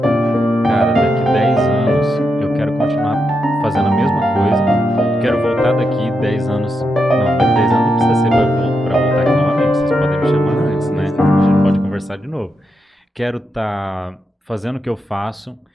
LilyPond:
<<
  \new Staff \with { instrumentName = "Grand piano" } { \time 6/8 \key g \minor \tempo 4. = 64 << { d''4 g''16 ees''16 f''8 g''16 f''16 ees''8 | d''4. ees''16 fis''16 g''16 a''16 bes''16 a''16 | g''16 bes''16 a''16 f''16 g''16 ees''16 f''8 ees''8 d''16 bes'16 | c''2~ c''16 d''16 ees''16 f''16 |
g''16 bes''16 a''8 g''8 f''4 ees''16 c''16 | d''8 c''8 bes'8 a'4. | <g, d bes d' g'>8 r2 r8 | } \\ { <d' g'>4. <a a'>4. | <a a'>2. | <bes g'>4. <d' g'>4. | <ees' g'>2. |
<d' bes'>4. <ees' a'>4. | <d' g'>4. <ees' fis'>4. | r2. | } >> }
  \new Staff \with { instrumentName = "Grand piano" } { \clef bass \time 6/8 \key g \minor bes,8 bes8 bes,8 c8 c'8 c8 | d8 d'8 d8 d'8 d8 d'8 | g,8 g8 g,8 bes,8 bes8 bes,8 | c8 c'8 c8 c'8 c8 c'8 |
bes,8 bes8 bes,8 c8 c'8 c8 | d8 d'8 d8 d8 d'8 d8 | r2. | }
>>